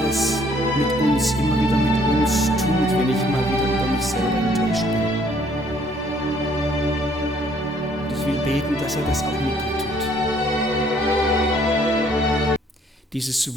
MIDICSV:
0, 0, Header, 1, 6, 480
1, 0, Start_track
1, 0, Key_signature, 2, "major"
1, 0, Tempo, 1034483
1, 484, Time_signature, 4, 2, 24, 8
1, 1927, Tempo, 1121495
1, 2407, Tempo, 1153846
1, 4327, Tempo, 1084991
1, 5509, End_track
2, 0, Start_track
2, 0, Title_t, "Violin section"
2, 0, Program_c, 0, 48
2, 0, Note_on_c, 0, 79, 80
2, 239, Note_on_c, 0, 83, 79
2, 243, Note_off_c, 0, 79, 0
2, 481, Note_off_c, 0, 83, 0
2, 481, Note_on_c, 0, 81, 75
2, 1194, Note_on_c, 0, 78, 70
2, 1195, Note_off_c, 0, 81, 0
2, 1427, Note_on_c, 0, 79, 79
2, 1430, Note_off_c, 0, 78, 0
2, 1922, Note_off_c, 0, 79, 0
2, 1922, Note_on_c, 0, 78, 64
2, 2156, Note_off_c, 0, 78, 0
2, 2157, Note_on_c, 0, 76, 68
2, 2399, Note_on_c, 0, 74, 67
2, 2404, Note_off_c, 0, 76, 0
2, 3597, Note_off_c, 0, 74, 0
2, 3602, Note_on_c, 0, 74, 74
2, 3828, Note_off_c, 0, 74, 0
2, 3846, Note_on_c, 0, 76, 58
2, 3965, Note_on_c, 0, 78, 69
2, 3967, Note_off_c, 0, 76, 0
2, 4084, Note_on_c, 0, 79, 78
2, 4086, Note_off_c, 0, 78, 0
2, 4325, Note_off_c, 0, 79, 0
2, 4327, Note_on_c, 0, 78, 85
2, 4810, Note_on_c, 0, 79, 83
2, 4811, Note_off_c, 0, 78, 0
2, 4930, Note_off_c, 0, 79, 0
2, 4933, Note_on_c, 0, 78, 88
2, 5050, Note_on_c, 0, 76, 84
2, 5051, Note_off_c, 0, 78, 0
2, 5288, Note_off_c, 0, 76, 0
2, 5289, Note_on_c, 0, 78, 89
2, 5509, Note_off_c, 0, 78, 0
2, 5509, End_track
3, 0, Start_track
3, 0, Title_t, "Violin section"
3, 0, Program_c, 1, 48
3, 0, Note_on_c, 1, 67, 61
3, 233, Note_off_c, 1, 67, 0
3, 242, Note_on_c, 1, 71, 69
3, 478, Note_on_c, 1, 69, 71
3, 483, Note_off_c, 1, 71, 0
3, 1180, Note_off_c, 1, 69, 0
3, 1195, Note_on_c, 1, 66, 62
3, 1434, Note_on_c, 1, 67, 64
3, 1435, Note_off_c, 1, 66, 0
3, 1923, Note_on_c, 1, 66, 57
3, 1926, Note_off_c, 1, 67, 0
3, 2157, Note_on_c, 1, 64, 54
3, 2161, Note_off_c, 1, 66, 0
3, 2404, Note_off_c, 1, 64, 0
3, 2406, Note_on_c, 1, 62, 63
3, 3593, Note_off_c, 1, 62, 0
3, 3608, Note_on_c, 1, 62, 53
3, 3830, Note_off_c, 1, 62, 0
3, 3847, Note_on_c, 1, 64, 57
3, 3968, Note_off_c, 1, 64, 0
3, 3969, Note_on_c, 1, 66, 60
3, 4089, Note_on_c, 1, 67, 62
3, 4090, Note_off_c, 1, 66, 0
3, 4327, Note_off_c, 1, 67, 0
3, 4328, Note_on_c, 1, 66, 75
3, 4802, Note_off_c, 1, 66, 0
3, 4812, Note_on_c, 1, 67, 79
3, 4926, Note_on_c, 1, 66, 67
3, 4928, Note_off_c, 1, 67, 0
3, 5046, Note_on_c, 1, 64, 76
3, 5047, Note_off_c, 1, 66, 0
3, 5284, Note_on_c, 1, 66, 69
3, 5286, Note_off_c, 1, 64, 0
3, 5509, Note_off_c, 1, 66, 0
3, 5509, End_track
4, 0, Start_track
4, 0, Title_t, "Viola section"
4, 0, Program_c, 2, 48
4, 0, Note_on_c, 2, 57, 47
4, 0, Note_on_c, 2, 64, 46
4, 233, Note_off_c, 2, 57, 0
4, 233, Note_off_c, 2, 64, 0
4, 242, Note_on_c, 2, 64, 48
4, 244, Note_on_c, 2, 57, 41
4, 478, Note_off_c, 2, 64, 0
4, 479, Note_off_c, 2, 57, 0
4, 722, Note_on_c, 2, 62, 50
4, 723, Note_on_c, 2, 54, 57
4, 1187, Note_off_c, 2, 62, 0
4, 1188, Note_off_c, 2, 54, 0
4, 1193, Note_on_c, 2, 54, 48
4, 1193, Note_on_c, 2, 62, 53
4, 1426, Note_off_c, 2, 62, 0
4, 1429, Note_off_c, 2, 54, 0
4, 1431, Note_on_c, 2, 62, 56
4, 1432, Note_on_c, 2, 55, 55
4, 1667, Note_off_c, 2, 55, 0
4, 1667, Note_off_c, 2, 62, 0
4, 1673, Note_on_c, 2, 55, 51
4, 1673, Note_on_c, 2, 62, 45
4, 1919, Note_off_c, 2, 55, 0
4, 1919, Note_off_c, 2, 62, 0
4, 1924, Note_on_c, 2, 57, 48
4, 1927, Note_on_c, 2, 61, 50
4, 2157, Note_off_c, 2, 57, 0
4, 2158, Note_off_c, 2, 61, 0
4, 2166, Note_on_c, 2, 57, 42
4, 2167, Note_on_c, 2, 61, 44
4, 2404, Note_off_c, 2, 57, 0
4, 2404, Note_off_c, 2, 61, 0
4, 2408, Note_on_c, 2, 62, 45
4, 2410, Note_on_c, 2, 54, 42
4, 2643, Note_off_c, 2, 54, 0
4, 2643, Note_off_c, 2, 62, 0
4, 2648, Note_on_c, 2, 54, 43
4, 2648, Note_on_c, 2, 62, 44
4, 3123, Note_off_c, 2, 54, 0
4, 3123, Note_off_c, 2, 62, 0
4, 3133, Note_on_c, 2, 54, 44
4, 3134, Note_on_c, 2, 62, 41
4, 3601, Note_off_c, 2, 54, 0
4, 3601, Note_off_c, 2, 62, 0
4, 3612, Note_on_c, 2, 54, 43
4, 3612, Note_on_c, 2, 62, 41
4, 4082, Note_off_c, 2, 54, 0
4, 4082, Note_off_c, 2, 62, 0
4, 4086, Note_on_c, 2, 54, 37
4, 4087, Note_on_c, 2, 62, 40
4, 4321, Note_off_c, 2, 54, 0
4, 4321, Note_off_c, 2, 62, 0
4, 4570, Note_on_c, 2, 57, 61
4, 4571, Note_on_c, 2, 62, 65
4, 5040, Note_off_c, 2, 57, 0
4, 5040, Note_off_c, 2, 62, 0
4, 5046, Note_on_c, 2, 57, 52
4, 5048, Note_on_c, 2, 62, 62
4, 5509, Note_off_c, 2, 57, 0
4, 5509, Note_off_c, 2, 62, 0
4, 5509, End_track
5, 0, Start_track
5, 0, Title_t, "Cello section"
5, 0, Program_c, 3, 48
5, 0, Note_on_c, 3, 55, 55
5, 243, Note_on_c, 3, 59, 64
5, 245, Note_off_c, 3, 55, 0
5, 483, Note_off_c, 3, 59, 0
5, 483, Note_on_c, 3, 57, 63
5, 1183, Note_off_c, 3, 57, 0
5, 1190, Note_on_c, 3, 54, 67
5, 1427, Note_off_c, 3, 54, 0
5, 1429, Note_on_c, 3, 55, 62
5, 1914, Note_off_c, 3, 55, 0
5, 1922, Note_on_c, 3, 54, 58
5, 2161, Note_off_c, 3, 54, 0
5, 2161, Note_on_c, 3, 52, 57
5, 2403, Note_on_c, 3, 50, 54
5, 2406, Note_off_c, 3, 52, 0
5, 4072, Note_off_c, 3, 50, 0
5, 4332, Note_on_c, 3, 69, 68
5, 4557, Note_off_c, 3, 69, 0
5, 4572, Note_on_c, 3, 71, 76
5, 5286, Note_on_c, 3, 69, 77
5, 5288, Note_off_c, 3, 71, 0
5, 5509, Note_off_c, 3, 69, 0
5, 5509, End_track
6, 0, Start_track
6, 0, Title_t, "Double bass section"
6, 0, Program_c, 4, 48
6, 7, Note_on_c, 4, 37, 52
6, 427, Note_off_c, 4, 37, 0
6, 481, Note_on_c, 4, 36, 62
6, 902, Note_off_c, 4, 36, 0
6, 961, Note_on_c, 4, 36, 58
6, 1380, Note_off_c, 4, 36, 0
6, 1439, Note_on_c, 4, 35, 60
6, 1869, Note_off_c, 4, 35, 0
6, 1924, Note_on_c, 4, 33, 62
6, 2348, Note_off_c, 4, 33, 0
6, 2406, Note_on_c, 4, 38, 54
6, 2834, Note_off_c, 4, 38, 0
6, 2894, Note_on_c, 4, 38, 45
6, 3317, Note_off_c, 4, 38, 0
6, 3372, Note_on_c, 4, 38, 48
6, 3792, Note_off_c, 4, 38, 0
6, 3848, Note_on_c, 4, 38, 57
6, 4272, Note_off_c, 4, 38, 0
6, 4327, Note_on_c, 4, 38, 81
6, 4755, Note_off_c, 4, 38, 0
6, 4811, Note_on_c, 4, 38, 59
6, 5231, Note_off_c, 4, 38, 0
6, 5289, Note_on_c, 4, 38, 74
6, 5509, Note_off_c, 4, 38, 0
6, 5509, End_track
0, 0, End_of_file